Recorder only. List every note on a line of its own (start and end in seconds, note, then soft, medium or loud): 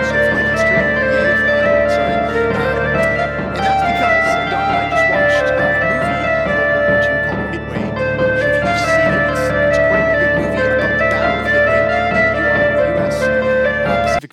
0.12 0.31 D5 medium
0.34 0.54 D5 medium
0.57 0.82 E5 medium
0.80 1.04 D5 medium
1.02 1.26 C5 medium
1.24 1.67 D5 medium
1.66 1.86 E5 medium
1.88 2.27 F5 medium
2.33 2.51 A#4 medium
2.54 2.66 A#4 medium
2.54 2.58 C5 medium
2.65 2.74 C5 medium
2.75 2.88 C5 medium
2.75 2.80 D5 medium
2.86 2.96 D5 medium
2.97 3.16 E5 medium
3.19 3.25 F5 medium
3.62 3.87 G5 loud
3.85 4.10 F5 loud
4.09 4.32 E5 medium
4.31 4.53 F5 medium
4.52 4.75 G5 medium
4.73 4.93 F5 medium
4.95 5.17 E5 medium
5.15 5.42 D5 medium
5.40 5.61 C5 medium
5.59 5.85 D5 medium
5.83 6.06 E5 medium
6.04 6.29 F5 medium
6.27 6.46 E5 medium
6.48 7.29 D5 medium
7.99 8.18 C5 medium
8.20 8.43 C5 medium
8.41 8.63 D5 medium
8.65 8.84 F5 loud
8.87 9.11 E5 loud
9.09 9.29 D5 medium
9.29 9.34 D5 medium
9.33 9.52 C5 medium
9.50 9.72 D5 medium
9.71 10.15 E5 medium
10.14 10.36 D5 medium
10.58 10.81 C5 medium
10.79 11.02 D5 medium
11.01 11.25 E5 medium
11.24 11.45 F5 medium
11.46 11.70 D5 medium
11.68 11.90 E5 medium
11.90 12.10 F5 medium
12.14 12.33 E5 medium
12.35 12.75 D5 medium
12.79 12.85 C5 medium
13.20 13.40 C5 medium
13.44 13.68 C5 medium
13.66 13.86 D5 medium
13.87 14.13 F5 medium
14.12 14.16 E5 medium
14.12 14.19 F5 medium